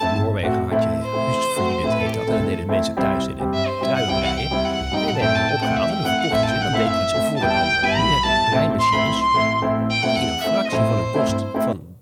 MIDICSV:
0, 0, Header, 1, 5, 480
1, 0, Start_track
1, 0, Key_signature, 0, "minor"
1, 0, Tempo, 561272
1, 621, Time_signature, 2, 2, 24, 8
1, 4937, Tempo, 550459
1, 10129, End_track
2, 0, Start_track
2, 0, Title_t, "Accordion"
2, 0, Program_c, 0, 21
2, 0, Note_on_c, 0, 81, 93
2, 107, Note_off_c, 0, 81, 0
2, 4402, Note_on_c, 0, 81, 52
2, 4455, Note_on_c, 0, 79, 84
2, 4458, Note_off_c, 0, 81, 0
2, 4678, Note_off_c, 0, 79, 0
2, 4691, Note_on_c, 0, 79, 68
2, 4744, Note_off_c, 0, 79, 0
2, 4752, Note_on_c, 0, 81, 63
2, 4799, Note_on_c, 0, 79, 63
2, 4806, Note_off_c, 0, 81, 0
2, 4870, Note_on_c, 0, 78, 54
2, 4922, Note_off_c, 0, 79, 0
2, 4929, Note_on_c, 0, 76, 70
2, 4930, Note_off_c, 0, 78, 0
2, 5173, Note_on_c, 0, 78, 73
2, 5182, Note_off_c, 0, 76, 0
2, 5422, Note_on_c, 0, 76, 95
2, 5425, Note_off_c, 0, 78, 0
2, 5540, Note_on_c, 0, 79, 73
2, 5545, Note_off_c, 0, 76, 0
2, 5665, Note_off_c, 0, 79, 0
2, 5666, Note_on_c, 0, 78, 74
2, 5776, Note_off_c, 0, 78, 0
2, 5781, Note_on_c, 0, 76, 84
2, 6230, Note_off_c, 0, 76, 0
2, 6374, Note_on_c, 0, 79, 92
2, 6436, Note_off_c, 0, 79, 0
2, 6440, Note_on_c, 0, 81, 78
2, 6481, Note_on_c, 0, 79, 99
2, 6495, Note_off_c, 0, 81, 0
2, 6746, Note_on_c, 0, 83, 106
2, 6747, Note_off_c, 0, 79, 0
2, 7099, Note_on_c, 0, 81, 77
2, 7118, Note_off_c, 0, 83, 0
2, 7326, Note_off_c, 0, 81, 0
2, 7582, Note_on_c, 0, 84, 99
2, 7913, Note_off_c, 0, 84, 0
2, 7926, Note_on_c, 0, 84, 90
2, 8269, Note_off_c, 0, 84, 0
2, 10129, End_track
3, 0, Start_track
3, 0, Title_t, "Violin"
3, 0, Program_c, 1, 40
3, 0, Note_on_c, 1, 81, 102
3, 143, Note_off_c, 1, 81, 0
3, 868, Note_on_c, 1, 72, 97
3, 1599, Note_on_c, 1, 71, 90
3, 1611, Note_off_c, 1, 72, 0
3, 1710, Note_on_c, 1, 69, 74
3, 1722, Note_off_c, 1, 71, 0
3, 1763, Note_on_c, 1, 67, 75
3, 1776, Note_off_c, 1, 69, 0
3, 1821, Note_on_c, 1, 69, 81
3, 1834, Note_off_c, 1, 67, 0
3, 2189, Note_off_c, 1, 69, 0
3, 3022, Note_on_c, 1, 76, 94
3, 3141, Note_on_c, 1, 72, 80
3, 3154, Note_off_c, 1, 76, 0
3, 3277, Note_on_c, 1, 76, 84
3, 3290, Note_off_c, 1, 72, 0
3, 3374, Note_off_c, 1, 76, 0
3, 3379, Note_on_c, 1, 78, 92
3, 3501, Note_on_c, 1, 79, 106
3, 3514, Note_off_c, 1, 78, 0
3, 3610, Note_off_c, 1, 79, 0
3, 3615, Note_on_c, 1, 78, 92
3, 3737, Note_on_c, 1, 79, 85
3, 3750, Note_off_c, 1, 78, 0
3, 3977, Note_on_c, 1, 78, 93
3, 3990, Note_off_c, 1, 79, 0
3, 4221, Note_on_c, 1, 79, 96
3, 4233, Note_off_c, 1, 78, 0
3, 4344, Note_on_c, 1, 78, 85
3, 4357, Note_off_c, 1, 79, 0
3, 4448, Note_off_c, 1, 78, 0
3, 4453, Note_on_c, 1, 79, 97
3, 4579, Note_on_c, 1, 81, 89
3, 4592, Note_off_c, 1, 79, 0
3, 4695, Note_on_c, 1, 79, 92
3, 4707, Note_off_c, 1, 81, 0
3, 4811, Note_on_c, 1, 78, 81
3, 4824, Note_off_c, 1, 79, 0
3, 4932, Note_on_c, 1, 76, 94
3, 4945, Note_off_c, 1, 78, 0
3, 5047, Note_on_c, 1, 79, 96
3, 5060, Note_off_c, 1, 76, 0
3, 5183, Note_on_c, 1, 78, 96
3, 5197, Note_off_c, 1, 79, 0
3, 5302, Note_off_c, 1, 78, 0
3, 5309, Note_on_c, 1, 78, 90
3, 5417, Note_off_c, 1, 78, 0
3, 5430, Note_on_c, 1, 76, 95
3, 5515, Note_on_c, 1, 81, 74
3, 5528, Note_off_c, 1, 76, 0
3, 5557, Note_on_c, 1, 79, 92
3, 5570, Note_off_c, 1, 81, 0
3, 5669, Note_on_c, 1, 78, 96
3, 5682, Note_off_c, 1, 79, 0
3, 5798, Note_on_c, 1, 76, 98
3, 5811, Note_off_c, 1, 78, 0
3, 6273, Note_off_c, 1, 76, 0
3, 6327, Note_on_c, 1, 81, 73
3, 6380, Note_on_c, 1, 79, 114
3, 6393, Note_off_c, 1, 81, 0
3, 6737, Note_on_c, 1, 83, 108
3, 6750, Note_off_c, 1, 79, 0
3, 7086, Note_on_c, 1, 81, 115
3, 7099, Note_off_c, 1, 83, 0
3, 7337, Note_off_c, 1, 81, 0
3, 7569, Note_on_c, 1, 84, 100
3, 7684, Note_on_c, 1, 83, 86
3, 7697, Note_off_c, 1, 84, 0
3, 7927, Note_off_c, 1, 83, 0
3, 7932, Note_on_c, 1, 84, 96
3, 8273, Note_off_c, 1, 84, 0
3, 8538, Note_on_c, 1, 79, 109
3, 8648, Note_on_c, 1, 78, 97
3, 8661, Note_off_c, 1, 79, 0
3, 8700, Note_on_c, 1, 79, 83
3, 8713, Note_off_c, 1, 78, 0
3, 8759, Note_on_c, 1, 78, 98
3, 8772, Note_off_c, 1, 79, 0
3, 8988, Note_on_c, 1, 76, 95
3, 9001, Note_off_c, 1, 78, 0
3, 9194, Note_on_c, 1, 75, 68
3, 9207, Note_off_c, 1, 76, 0
3, 9222, Note_on_c, 1, 72, 91
3, 9235, Note_off_c, 1, 75, 0
3, 9956, Note_off_c, 1, 72, 0
3, 10129, End_track
4, 0, Start_track
4, 0, Title_t, "Upright piano"
4, 0, Program_c, 2, 0
4, 5, Note_on_c, 2, 57, 57
4, 14, Note_on_c, 2, 60, 65
4, 22, Note_on_c, 2, 64, 79
4, 193, Note_off_c, 2, 57, 0
4, 197, Note_off_c, 2, 60, 0
4, 201, Note_off_c, 2, 64, 0
4, 369, Note_on_c, 2, 57, 72
4, 371, Note_on_c, 2, 60, 64
4, 384, Note_on_c, 2, 66, 89
4, 495, Note_off_c, 2, 57, 0
4, 496, Note_off_c, 2, 60, 0
4, 503, Note_off_c, 2, 66, 0
4, 610, Note_on_c, 2, 57, 89
4, 613, Note_on_c, 2, 60, 68
4, 622, Note_on_c, 2, 64, 94
4, 797, Note_off_c, 2, 57, 0
4, 798, Note_off_c, 2, 60, 0
4, 803, Note_off_c, 2, 64, 0
4, 967, Note_on_c, 2, 57, 58
4, 975, Note_on_c, 2, 60, 55
4, 981, Note_on_c, 2, 64, 66
4, 1156, Note_off_c, 2, 57, 0
4, 1159, Note_off_c, 2, 60, 0
4, 1163, Note_off_c, 2, 64, 0
4, 1336, Note_on_c, 2, 57, 64
4, 1342, Note_on_c, 2, 60, 48
4, 1349, Note_on_c, 2, 66, 72
4, 1461, Note_off_c, 2, 57, 0
4, 1464, Note_off_c, 2, 60, 0
4, 1467, Note_off_c, 2, 66, 0
4, 1569, Note_on_c, 2, 57, 67
4, 1577, Note_on_c, 2, 60, 58
4, 1584, Note_on_c, 2, 64, 83
4, 1758, Note_off_c, 2, 57, 0
4, 1761, Note_off_c, 2, 60, 0
4, 1765, Note_off_c, 2, 64, 0
4, 1942, Note_on_c, 2, 57, 66
4, 1950, Note_on_c, 2, 60, 68
4, 1958, Note_on_c, 2, 64, 73
4, 2124, Note_off_c, 2, 57, 0
4, 2128, Note_off_c, 2, 60, 0
4, 2133, Note_off_c, 2, 64, 0
4, 2297, Note_on_c, 2, 57, 74
4, 2301, Note_on_c, 2, 60, 69
4, 2311, Note_on_c, 2, 64, 87
4, 2422, Note_off_c, 2, 57, 0
4, 2424, Note_off_c, 2, 60, 0
4, 2429, Note_off_c, 2, 64, 0
4, 2537, Note_on_c, 2, 55, 94
4, 2544, Note_on_c, 2, 60, 94
4, 2546, Note_on_c, 2, 64, 92
4, 2722, Note_off_c, 2, 55, 0
4, 2725, Note_off_c, 2, 60, 0
4, 2726, Note_off_c, 2, 64, 0
4, 2903, Note_on_c, 2, 55, 68
4, 2911, Note_on_c, 2, 60, 62
4, 2919, Note_on_c, 2, 67, 64
4, 3084, Note_off_c, 2, 55, 0
4, 3088, Note_off_c, 2, 60, 0
4, 3092, Note_off_c, 2, 67, 0
4, 3257, Note_on_c, 2, 55, 62
4, 3265, Note_on_c, 2, 60, 55
4, 3271, Note_on_c, 2, 64, 75
4, 3381, Note_off_c, 2, 55, 0
4, 3385, Note_off_c, 2, 60, 0
4, 3388, Note_off_c, 2, 64, 0
4, 3488, Note_on_c, 2, 55, 66
4, 3499, Note_on_c, 2, 60, 66
4, 3506, Note_on_c, 2, 64, 73
4, 3676, Note_off_c, 2, 55, 0
4, 3681, Note_off_c, 2, 60, 0
4, 3685, Note_off_c, 2, 64, 0
4, 3857, Note_on_c, 2, 55, 74
4, 3863, Note_on_c, 2, 60, 63
4, 3872, Note_on_c, 2, 64, 76
4, 4039, Note_off_c, 2, 55, 0
4, 4042, Note_off_c, 2, 60, 0
4, 4046, Note_off_c, 2, 64, 0
4, 4205, Note_on_c, 2, 55, 66
4, 4220, Note_on_c, 2, 60, 51
4, 4223, Note_on_c, 2, 63, 63
4, 4332, Note_off_c, 2, 55, 0
4, 4340, Note_off_c, 2, 60, 0
4, 4341, Note_off_c, 2, 63, 0
4, 4455, Note_on_c, 2, 57, 72
4, 4460, Note_on_c, 2, 60, 67
4, 4466, Note_on_c, 2, 64, 78
4, 4636, Note_off_c, 2, 57, 0
4, 4638, Note_off_c, 2, 60, 0
4, 4641, Note_off_c, 2, 64, 0
4, 4799, Note_on_c, 2, 57, 69
4, 4806, Note_on_c, 2, 60, 62
4, 4813, Note_on_c, 2, 64, 71
4, 4987, Note_off_c, 2, 57, 0
4, 4990, Note_off_c, 2, 60, 0
4, 4994, Note_off_c, 2, 64, 0
4, 5160, Note_on_c, 2, 57, 56
4, 5174, Note_on_c, 2, 60, 51
4, 5180, Note_on_c, 2, 64, 68
4, 5290, Note_off_c, 2, 57, 0
4, 5297, Note_off_c, 2, 60, 0
4, 5300, Note_off_c, 2, 64, 0
4, 5401, Note_on_c, 2, 57, 71
4, 5408, Note_on_c, 2, 60, 70
4, 5417, Note_on_c, 2, 64, 84
4, 5592, Note_off_c, 2, 57, 0
4, 5595, Note_off_c, 2, 60, 0
4, 5600, Note_off_c, 2, 64, 0
4, 5770, Note_on_c, 2, 57, 64
4, 5777, Note_on_c, 2, 60, 68
4, 5781, Note_on_c, 2, 64, 83
4, 5957, Note_off_c, 2, 57, 0
4, 5961, Note_off_c, 2, 60, 0
4, 5963, Note_off_c, 2, 64, 0
4, 6132, Note_on_c, 2, 57, 64
4, 6142, Note_on_c, 2, 60, 55
4, 6149, Note_on_c, 2, 64, 59
4, 6258, Note_off_c, 2, 57, 0
4, 6264, Note_off_c, 2, 60, 0
4, 6267, Note_off_c, 2, 64, 0
4, 6360, Note_on_c, 2, 55, 72
4, 6369, Note_on_c, 2, 59, 71
4, 6377, Note_on_c, 2, 64, 84
4, 6553, Note_off_c, 2, 55, 0
4, 6558, Note_off_c, 2, 59, 0
4, 6562, Note_off_c, 2, 64, 0
4, 6724, Note_on_c, 2, 55, 64
4, 6731, Note_on_c, 2, 59, 70
4, 6743, Note_on_c, 2, 64, 80
4, 6916, Note_off_c, 2, 55, 0
4, 6919, Note_off_c, 2, 59, 0
4, 6925, Note_off_c, 2, 64, 0
4, 7082, Note_on_c, 2, 55, 59
4, 7091, Note_on_c, 2, 59, 52
4, 7103, Note_on_c, 2, 64, 70
4, 7215, Note_off_c, 2, 55, 0
4, 7219, Note_off_c, 2, 59, 0
4, 7225, Note_off_c, 2, 64, 0
4, 7328, Note_on_c, 2, 57, 77
4, 7339, Note_on_c, 2, 60, 76
4, 7345, Note_on_c, 2, 64, 83
4, 7518, Note_off_c, 2, 57, 0
4, 7523, Note_off_c, 2, 60, 0
4, 7526, Note_off_c, 2, 64, 0
4, 7689, Note_on_c, 2, 57, 71
4, 7705, Note_on_c, 2, 60, 65
4, 7710, Note_on_c, 2, 64, 78
4, 7878, Note_off_c, 2, 57, 0
4, 7886, Note_off_c, 2, 60, 0
4, 7888, Note_off_c, 2, 64, 0
4, 8049, Note_on_c, 2, 57, 64
4, 8062, Note_on_c, 2, 60, 50
4, 8068, Note_on_c, 2, 64, 76
4, 8177, Note_off_c, 2, 57, 0
4, 8184, Note_off_c, 2, 60, 0
4, 8187, Note_off_c, 2, 64, 0
4, 8290, Note_on_c, 2, 57, 75
4, 8294, Note_on_c, 2, 60, 74
4, 8307, Note_on_c, 2, 64, 91
4, 8477, Note_off_c, 2, 57, 0
4, 8479, Note_off_c, 2, 60, 0
4, 8486, Note_off_c, 2, 64, 0
4, 8649, Note_on_c, 2, 57, 67
4, 8657, Note_on_c, 2, 60, 61
4, 8663, Note_on_c, 2, 64, 69
4, 8836, Note_off_c, 2, 57, 0
4, 8840, Note_off_c, 2, 60, 0
4, 8843, Note_off_c, 2, 64, 0
4, 9008, Note_on_c, 2, 57, 60
4, 9018, Note_on_c, 2, 60, 56
4, 9022, Note_on_c, 2, 64, 63
4, 9135, Note_off_c, 2, 57, 0
4, 9140, Note_off_c, 2, 60, 0
4, 9142, Note_off_c, 2, 64, 0
4, 9251, Note_on_c, 2, 57, 73
4, 9257, Note_on_c, 2, 60, 64
4, 9266, Note_on_c, 2, 64, 84
4, 9435, Note_off_c, 2, 57, 0
4, 9438, Note_off_c, 2, 60, 0
4, 9442, Note_off_c, 2, 64, 0
4, 9615, Note_on_c, 2, 57, 68
4, 9621, Note_on_c, 2, 60, 63
4, 9632, Note_on_c, 2, 64, 87
4, 9796, Note_off_c, 2, 57, 0
4, 9799, Note_off_c, 2, 60, 0
4, 9804, Note_off_c, 2, 64, 0
4, 9967, Note_on_c, 2, 57, 71
4, 9970, Note_on_c, 2, 60, 74
4, 9982, Note_on_c, 2, 64, 87
4, 10091, Note_off_c, 2, 57, 0
4, 10092, Note_off_c, 2, 60, 0
4, 10098, Note_off_c, 2, 64, 0
4, 10129, End_track
5, 0, Start_track
5, 0, Title_t, "Upright bass"
5, 0, Program_c, 3, 32
5, 0, Note_on_c, 3, 30, 70
5, 107, Note_off_c, 3, 30, 0
5, 130, Note_on_c, 3, 31, 96
5, 351, Note_off_c, 3, 31, 0
5, 369, Note_on_c, 3, 33, 84
5, 591, Note_off_c, 3, 33, 0
5, 612, Note_on_c, 3, 33, 84
5, 1094, Note_off_c, 3, 33, 0
5, 1094, Note_on_c, 3, 40, 93
5, 1386, Note_off_c, 3, 40, 0
5, 1575, Note_on_c, 3, 33, 90
5, 2058, Note_off_c, 3, 33, 0
5, 2058, Note_on_c, 3, 40, 111
5, 2349, Note_off_c, 3, 40, 0
5, 2539, Note_on_c, 3, 36, 99
5, 3021, Note_off_c, 3, 36, 0
5, 3021, Note_on_c, 3, 43, 107
5, 3310, Note_off_c, 3, 43, 0
5, 3502, Note_on_c, 3, 36, 86
5, 3976, Note_off_c, 3, 36, 0
5, 3976, Note_on_c, 3, 40, 104
5, 4050, Note_off_c, 3, 40, 0
5, 4094, Note_on_c, 3, 36, 90
5, 4205, Note_off_c, 3, 36, 0
5, 4217, Note_on_c, 3, 35, 73
5, 4326, Note_off_c, 3, 35, 0
5, 4333, Note_on_c, 3, 33, 71
5, 4444, Note_off_c, 3, 33, 0
5, 4453, Note_on_c, 3, 33, 98
5, 4931, Note_off_c, 3, 33, 0
5, 4931, Note_on_c, 3, 40, 102
5, 5223, Note_off_c, 3, 40, 0
5, 5417, Note_on_c, 3, 33, 106
5, 5901, Note_off_c, 3, 33, 0
5, 5901, Note_on_c, 3, 30, 116
5, 6191, Note_off_c, 3, 30, 0
5, 6381, Note_on_c, 3, 28, 107
5, 6860, Note_off_c, 3, 28, 0
5, 6860, Note_on_c, 3, 35, 109
5, 7151, Note_off_c, 3, 35, 0
5, 7335, Note_on_c, 3, 33, 89
5, 7811, Note_off_c, 3, 33, 0
5, 7816, Note_on_c, 3, 35, 98
5, 8037, Note_off_c, 3, 35, 0
5, 8056, Note_on_c, 3, 33, 101
5, 8276, Note_off_c, 3, 33, 0
5, 8299, Note_on_c, 3, 33, 100
5, 8588, Note_off_c, 3, 33, 0
5, 8771, Note_on_c, 3, 40, 96
5, 8918, Note_off_c, 3, 40, 0
5, 9255, Note_on_c, 3, 33, 116
5, 9542, Note_off_c, 3, 33, 0
5, 9732, Note_on_c, 3, 43, 103
5, 9877, Note_off_c, 3, 43, 0
5, 10129, End_track
0, 0, End_of_file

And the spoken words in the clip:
in Noorwegen had je husvlieden, heet dat. En dan deden mensen thuis in een truien breien. En die werden dan opgehaald en dan verkocht je ze. En dan deed je iets voor een ander. Nu heb je breimachines. die in een fractie van, een kost, van